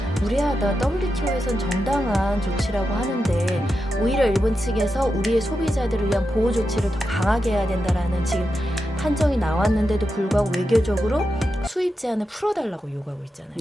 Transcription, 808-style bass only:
0, 0, Header, 1, 2, 480
1, 0, Start_track
1, 0, Tempo, 441176
1, 900, Time_signature, 4, 2, 24, 8
1, 12699, End_track
2, 0, Start_track
2, 0, Title_t, "808-style bass"
2, 0, Program_c, 0, 38
2, 59, Note_on_c, 0, 43, 98
2, 173, Note_off_c, 0, 43, 0
2, 181, Note_on_c, 0, 31, 105
2, 871, Note_off_c, 0, 31, 0
2, 899, Note_on_c, 0, 31, 114
2, 2296, Note_off_c, 0, 31, 0
2, 2338, Note_on_c, 0, 31, 106
2, 2800, Note_off_c, 0, 31, 0
2, 2819, Note_on_c, 0, 31, 111
2, 3280, Note_off_c, 0, 31, 0
2, 3538, Note_on_c, 0, 43, 101
2, 4000, Note_off_c, 0, 43, 0
2, 4021, Note_on_c, 0, 31, 101
2, 4711, Note_off_c, 0, 31, 0
2, 4739, Note_on_c, 0, 33, 117
2, 6136, Note_off_c, 0, 33, 0
2, 6178, Note_on_c, 0, 33, 104
2, 6639, Note_off_c, 0, 33, 0
2, 6659, Note_on_c, 0, 33, 111
2, 7351, Note_off_c, 0, 33, 0
2, 7378, Note_on_c, 0, 33, 105
2, 7738, Note_on_c, 0, 45, 98
2, 7755, Note_off_c, 0, 33, 0
2, 7853, Note_off_c, 0, 45, 0
2, 7861, Note_on_c, 0, 33, 111
2, 8551, Note_off_c, 0, 33, 0
2, 8579, Note_on_c, 0, 36, 114
2, 9976, Note_off_c, 0, 36, 0
2, 10018, Note_on_c, 0, 36, 106
2, 10480, Note_off_c, 0, 36, 0
2, 10499, Note_on_c, 0, 36, 110
2, 10960, Note_off_c, 0, 36, 0
2, 11218, Note_on_c, 0, 48, 100
2, 11679, Note_off_c, 0, 48, 0
2, 11700, Note_on_c, 0, 36, 107
2, 12391, Note_off_c, 0, 36, 0
2, 12419, Note_on_c, 0, 31, 112
2, 12699, Note_off_c, 0, 31, 0
2, 12699, End_track
0, 0, End_of_file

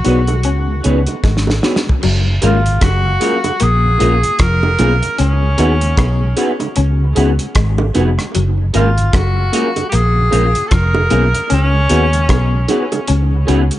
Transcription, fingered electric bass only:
0, 0, Header, 1, 2, 480
1, 0, Start_track
1, 0, Key_signature, 6, "major"
1, 0, Tempo, 789474
1, 1233, Time_signature, 4, 2, 24, 8
1, 8383, End_track
2, 0, Start_track
2, 0, Title_t, "Fingered electric bass"
2, 0, Program_c, 0, 33
2, 38, Note_on_c, 0, 35, 88
2, 276, Note_off_c, 0, 35, 0
2, 276, Note_on_c, 0, 37, 108
2, 489, Note_off_c, 0, 37, 0
2, 520, Note_on_c, 0, 37, 90
2, 642, Note_off_c, 0, 37, 0
2, 755, Note_on_c, 0, 32, 90
2, 968, Note_off_c, 0, 32, 0
2, 1240, Note_on_c, 0, 30, 102
2, 1451, Note_off_c, 0, 30, 0
2, 1480, Note_on_c, 0, 32, 97
2, 1691, Note_off_c, 0, 32, 0
2, 1716, Note_on_c, 0, 30, 96
2, 1929, Note_off_c, 0, 30, 0
2, 2201, Note_on_c, 0, 34, 98
2, 2412, Note_off_c, 0, 34, 0
2, 2440, Note_on_c, 0, 34, 92
2, 2562, Note_off_c, 0, 34, 0
2, 2677, Note_on_c, 0, 29, 85
2, 2889, Note_off_c, 0, 29, 0
2, 2917, Note_on_c, 0, 35, 81
2, 3041, Note_off_c, 0, 35, 0
2, 3160, Note_on_c, 0, 37, 97
2, 3371, Note_off_c, 0, 37, 0
2, 3399, Note_on_c, 0, 39, 92
2, 3610, Note_off_c, 0, 39, 0
2, 3635, Note_on_c, 0, 35, 98
2, 3848, Note_off_c, 0, 35, 0
2, 4120, Note_on_c, 0, 37, 103
2, 4331, Note_off_c, 0, 37, 0
2, 4360, Note_on_c, 0, 37, 93
2, 4483, Note_off_c, 0, 37, 0
2, 4597, Note_on_c, 0, 32, 101
2, 4810, Note_off_c, 0, 32, 0
2, 4842, Note_on_c, 0, 29, 95
2, 4963, Note_off_c, 0, 29, 0
2, 5083, Note_on_c, 0, 30, 97
2, 5293, Note_off_c, 0, 30, 0
2, 5322, Note_on_c, 0, 32, 93
2, 5532, Note_off_c, 0, 32, 0
2, 5556, Note_on_c, 0, 30, 90
2, 5769, Note_off_c, 0, 30, 0
2, 6040, Note_on_c, 0, 34, 103
2, 6251, Note_off_c, 0, 34, 0
2, 6281, Note_on_c, 0, 34, 94
2, 6403, Note_off_c, 0, 34, 0
2, 6520, Note_on_c, 0, 29, 94
2, 6731, Note_off_c, 0, 29, 0
2, 6762, Note_on_c, 0, 35, 90
2, 6884, Note_off_c, 0, 35, 0
2, 7002, Note_on_c, 0, 37, 103
2, 7212, Note_off_c, 0, 37, 0
2, 7240, Note_on_c, 0, 39, 87
2, 7451, Note_off_c, 0, 39, 0
2, 7477, Note_on_c, 0, 35, 93
2, 7689, Note_off_c, 0, 35, 0
2, 7962, Note_on_c, 0, 37, 106
2, 8172, Note_off_c, 0, 37, 0
2, 8201, Note_on_c, 0, 37, 92
2, 8323, Note_off_c, 0, 37, 0
2, 8383, End_track
0, 0, End_of_file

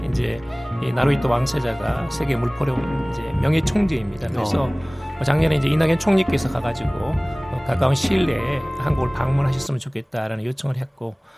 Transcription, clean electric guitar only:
0, 0, Header, 1, 2, 480
1, 0, Start_track
1, 0, Key_signature, -5, "minor"
1, 0, Tempo, 584795
1, 114, Time_signature, 12, 3, 24, 8
1, 7931, End_track
2, 0, Start_track
2, 0, Title_t, "Clean electric guitar"
2, 0, Program_c, 0, 27
2, 842, Note_on_c, 0, 61, 67
2, 843, Note_on_c, 0, 65, 67
2, 850, Note_on_c, 0, 46, 56
2, 850, Note_on_c, 0, 56, 62
2, 983, Note_off_c, 0, 61, 0
2, 983, Note_off_c, 0, 65, 0
2, 986, Note_off_c, 0, 46, 0
2, 987, Note_off_c, 0, 56, 0
2, 2281, Note_on_c, 0, 65, 53
2, 2283, Note_on_c, 0, 61, 49
2, 2284, Note_on_c, 0, 56, 48
2, 2290, Note_on_c, 0, 46, 44
2, 2423, Note_off_c, 0, 65, 0
2, 2424, Note_off_c, 0, 56, 0
2, 2424, Note_off_c, 0, 61, 0
2, 2427, Note_off_c, 0, 46, 0
2, 2999, Note_on_c, 0, 53, 74
2, 3004, Note_on_c, 0, 57, 75
2, 3008, Note_on_c, 0, 63, 79
2, 3008, Note_on_c, 0, 66, 79
2, 3142, Note_off_c, 0, 53, 0
2, 3144, Note_off_c, 0, 57, 0
2, 3146, Note_off_c, 0, 63, 0
2, 3146, Note_off_c, 0, 66, 0
2, 3701, Note_on_c, 0, 66, 76
2, 3705, Note_on_c, 0, 63, 70
2, 3713, Note_on_c, 0, 57, 65
2, 3714, Note_on_c, 0, 53, 59
2, 3853, Note_off_c, 0, 66, 0
2, 3855, Note_off_c, 0, 63, 0
2, 3859, Note_off_c, 0, 53, 0
2, 3859, Note_off_c, 0, 57, 0
2, 5159, Note_on_c, 0, 66, 53
2, 5162, Note_on_c, 0, 63, 55
2, 5163, Note_on_c, 0, 57, 43
2, 5167, Note_on_c, 0, 53, 46
2, 5302, Note_off_c, 0, 66, 0
2, 5303, Note_off_c, 0, 63, 0
2, 5304, Note_off_c, 0, 57, 0
2, 5306, Note_off_c, 0, 53, 0
2, 6591, Note_on_c, 0, 63, 69
2, 6593, Note_on_c, 0, 66, 71
2, 6596, Note_on_c, 0, 53, 55
2, 6599, Note_on_c, 0, 57, 68
2, 6738, Note_off_c, 0, 63, 0
2, 6739, Note_off_c, 0, 66, 0
2, 6740, Note_off_c, 0, 53, 0
2, 6742, Note_off_c, 0, 57, 0
2, 7931, End_track
0, 0, End_of_file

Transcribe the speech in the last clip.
이제 이 나루히토 왕세자가 세계 물포럼 이제 명예 총재입니다. 그래서 어. 어, 작년에 이제 이낙연 총리께서 가가지고 어, 가까운 시일 내에 한국을 방문하셨으면 좋겠다라는 요청을 했고